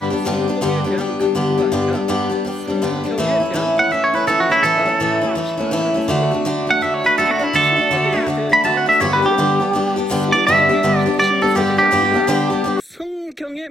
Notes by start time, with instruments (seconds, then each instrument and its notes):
Already playing: steel-string acoustic guitar G2 D3 G3 B3 D4
0.10 steel-string acoustic guitar G3 B3 D4 G4
0.25 steel-string acoustic guitar G2 D3 G3 B3 D4 G4
0.48 steel-string acoustic guitar G3 B3 D4 G4
0.61 steel-string acoustic guitar G2 D3 G3 B3 D4 G4
0.84 steel-string acoustic guitar G3 B3 D4 G4
0.98 steel-string acoustic guitar G3 B3 D4 G4
1.20 steel-string acoustic guitar G3 B3 D4 G4
1.35 steel-string acoustic guitar G2 D3 G3 B3 D4 G4
1.57 steel-string acoustic guitar G3 B3 D4 G4
1.72 steel-string acoustic guitar G2 D3 G3 B3 D4 G4
1.93 steel-string acoustic guitar G3 B3 D4 G4
2.08 steel-string acoustic guitar G2 D3 G3 B3 D4 G4
2.29 steel-string acoustic guitar G3 B3 D4 G4
2.45 steel-string acoustic guitar G3 B3 D4 G4
2.67 steel-string acoustic guitar G3 B3 D4 G4
2.82 steel-string acoustic guitar G2 D3 G3 B3 D4 G4
3.04 steel-string acoustic guitar G3 B3 D4 G4
3.18 steel-string acoustic guitar A2 E3 A3 C#4 E4
3.40 steel-string acoustic guitar A3 C#4 E4
3.54 steel-string acoustic guitar A2 E3 A3 C#4 E4
3.77 steel-string acoustic guitar A3 C#4 E4, clean electric guitar F#5
3.91 steel-string acoustic guitar E3 A3 C#4 E4, clean electric guitar E5
4.04 clean electric guitar C#5
4.14 steel-string acoustic guitar A3 C#4 E4, clean electric guitar B4
4.27 steel-string acoustic guitar A2 E3 A3 C#4 E4, clean electric guitar A4
4.40 clean electric guitar F#4
4.50 steel-string acoustic guitar A3 C#4 E4, clean electric guitar E4
4.63 steel-string acoustic guitar A2 E3 A3 C#4 E4, clean electric guitar A4
4.86 steel-string acoustic guitar A3 C#4 E4
5.00 steel-string acoustic guitar A2 E3 A3 C#4 E4
5.21 steel-string acoustic guitar A3 C#4 E4
5.35 steel-string acoustic guitar E3 A3 C#4 E4
5.57 steel-string acoustic guitar A3 C#4 E4
5.71 steel-string acoustic guitar A2 E3 A3 C#4 E4
5.94 steel-string acoustic guitar A3 C#4 E4
6.08 steel-string acoustic guitar D3 A3 D4 F#4
6.31 steel-string acoustic guitar A3 D4 F#4
6.45 steel-string acoustic guitar D3 A3 D4 F#4
6.67 steel-string acoustic guitar A3 D4 F#4, clean electric guitar F#5
6.81 steel-string acoustic guitar D3 A3 D4 F#4, clean electric guitar E5
6.94 clean electric guitar C#5
7.04 steel-string acoustic guitar A3 D4 F#4, clean electric guitar B4
7.18 steel-string acoustic guitar D3 A3 D4 F#4, clean electric guitar A4
7.31 clean electric guitar F#4
7.39 steel-string acoustic guitar A3 D4 F#4
7.43 clean electric guitar E4
7.53 steel-string acoustic guitar D3 A3 D4 F#4, clean electric guitar A4
7.76 steel-string acoustic guitar A3 D4 F#4
7.91 steel-string acoustic guitar D3 A3 D4 F#4
8.12 steel-string acoustic guitar A3 D4 F#4
8.26 steel-string acoustic guitar D3 A3 D4 F#4
8.49 steel-string acoustic guitar A3 D4 F#4, clean electric guitar B5
8.64 steel-string acoustic guitar D3 A3 D4 F#4, clean electric guitar A5
8.77 clean electric guitar F#5
8.86 steel-string acoustic guitar A3 D4 F#4, clean electric guitar E5
9.00 steel-string acoustic guitar G2 D3 G3 B3 D4 G4, clean electric guitar C#5
9.13 clean electric guitar B4
9.22 steel-string acoustic guitar G3 B3 D4 G4, clean electric guitar G4
9.38 steel-string acoustic guitar G2 D3 G3 B3 D4 G4
9.60 steel-string acoustic guitar G3 B3 D4 G4
9.73 steel-string acoustic guitar G3 B3 D4 G4
9.96 steel-string acoustic guitar G3 B3 D4 G4
10.10 steel-string acoustic guitar G2 D3 G3 B3 D4 G4
10.32 steel-string acoustic guitar G3 B3 D4 G4, clean electric guitar D5
10.47 steel-string acoustic guitar G2 D3 G3 B3 D4 G4, clean electric guitar E5
10.69 steel-string acoustic guitar G3 B3 D4 G4
10.83 steel-string acoustic guitar G2 D3 G3 B3 D4 G4
10.98 clean electric guitar D5
11.06 steel-string acoustic guitar G3 B3 D4 G4
11.19 steel-string acoustic guitar G3 B3 D4 G4, clean electric guitar D5
11.42 steel-string acoustic guitar G3 B3 D4 G4, clean electric guitar A4
11.55 steel-string acoustic guitar G2 D3 G3 B3 D4 G4, clean electric guitar G4
11.77 steel-string acoustic guitar G3 B3 D4 G4, clean electric guitar G4
11.91 steel-string acoustic guitar G2 D3 G3 B3 D4 G4
12.14 steel-string acoustic guitar G3 B3 D4 G4
12.27 steel-string acoustic guitar G2 D3 G3 B3 D4 G4
12.50 steel-string acoustic guitar G3 B3 D4 G4
12.64 steel-string acoustic guitar G3 B3 D4 G4